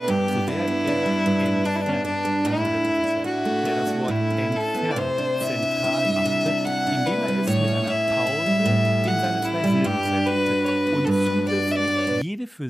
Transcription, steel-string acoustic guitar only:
X:1
M:3/4
L:1/16
Q:1/4=74
K:Amix
V:1 name="Steel-string acoustic guitar"
G,, B, D B, D G, G,, B, D B, D G, | A,, D E D E A, A,, D A,, C E B, | =C, D E D E G, C, D E D E G, | A,, C E C E G, A,, C E C E G, |
G,, D F D F B, G,, D F D F B, |]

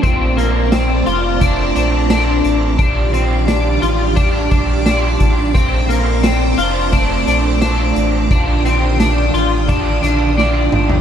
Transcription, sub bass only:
X:1
M:4/4
L:1/8
Q:1/4=87
K:Bb
V:1 name="Sub bass" clef=bass
B,,,3 F,,,2 B,,,2 A,,, | B,,,3 A,,,2 B,,,2 A,,, | B,,,3 F,,,2 B,,,2 A,,, | B,,,3 A,,,2 B,,,2 A,,, |]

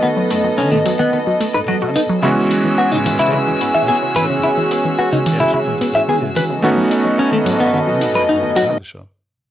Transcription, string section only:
X:1
M:4/4
L:1/8
Q:1/4=109
K:E
V:1 name="String section"
[B,Ad]8 | [CFGe']8- | [CFGe']8 | [B,Ad]8 |]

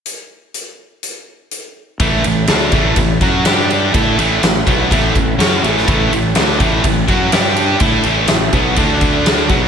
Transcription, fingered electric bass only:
X:1
M:4/4
L:1/8
Q:1/4=124
K:Amix
V:1 name="Fingered electric bass" clef=bass
z8 | A,,, A,,, D,, A,,, A,,, F,, G,,2 | A,, A,,, A,,, B,,, A,,, A,,, F,, A,,, | A,,, A,,, D,, A,,, A,,, F,, G,,2 |
A,, A,,, A,,, B,,, D,,3 B,,, |]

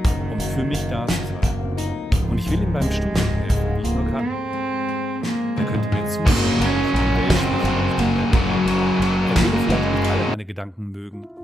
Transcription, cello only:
X:1
M:6/8
L:1/8
Q:3/8=58
K:Gblyd
V:1 name="Cello"
E,4 z2 | F,2 A,2 A, B, | C3 B, A,2 | B, D2 C2 B, |
G,3 B, A,2 |]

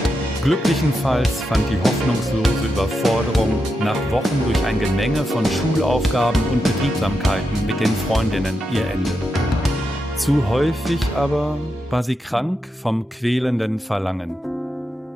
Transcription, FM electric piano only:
X:1
M:4/4
L:1/16
Q:"Swing 16ths" 1/4=100
K:Db
V:1 name="FM electric piano"
[DFAB]2 z [DFAB]3 z [DFAd]2 z [DFAB]2 z [DFAB]2 z | [DFAB]2 z [DFAd]3 z [DFAB]2 z [DFAB]2 z [DFAB] [DEGB]2- | [DEGB]2 z [DEGB]3 z [DEGB]2 z [DEGB]2 z [DEGB]2 z | [DEGB]2 z [DEGB]3 z [DEGB]2 z [DEGB]2 z [DEGB]2 z |
[DFAB]16 |]
V:2 name="FM electric piano" clef=bass
D,6 z8 z2 | D,6 z8 z2 | z16 | z16 |
D,,16 |]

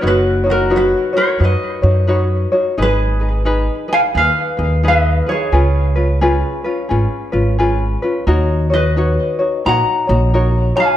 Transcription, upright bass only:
X:1
M:4/4
L:1/16
Q:"Swing" 1/4=87
K:F#
V:1 name="Upright bass" clef=bass
F,,,8 F,, z F,,6 | G,,,8 D,, z D,,6 | C,,8 G,,, z G,,,6 | D,,8 A,,, z A,,,6 |]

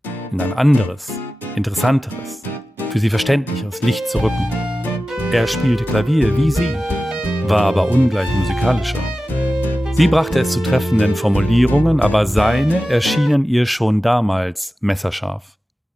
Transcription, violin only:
X:1
M:3/4
L:1/16
Q:"Swing" 1/4=175
K:Bb
V:1 name="Violin"
z12 | z12 | z12 | z6 A2 c4 |
g4 f4 d2 _c2- | _c8- c2 z2 | z4 e2 g4 e2- | e2 c8 a2- |
a2 g3- g/2 =e/2 f2 _e2 d2 | c6 G2 B2 A2- | A12- | A8 z4 |
[K:D] d4 c4 B2 A2 |]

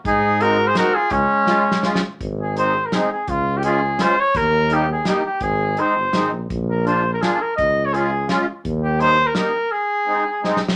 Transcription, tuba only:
X:1
M:3/4
L:1/8
Q:"Swing" 1/4=168
K:Db
V:1 name="Tuba" clef=bass
A,,6 | D,, z4 z | [K:Ab] A,,,6 | D,,6 |
E,,6 | A,,,3 G,,, A,,, B,,, | B,,,6 | D,,6 |
E,,6 | z6 |]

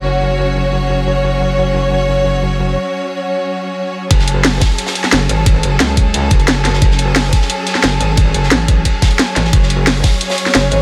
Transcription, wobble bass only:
X:1
M:4/4
L:1/8
Q:1/4=177
K:F#m
V:1 name="Wobble bass" clef=bass
F,,,8- | F,,,8 | z8 | F,,,3 z3 F,,, G,,,- |
G,,, F,,, C,,3 F,,,3 | z6 F,,, G,,,- | G,,, F,,, A,,,2 z3 A,,, | F,,,3 z3 F,,, G,,, |]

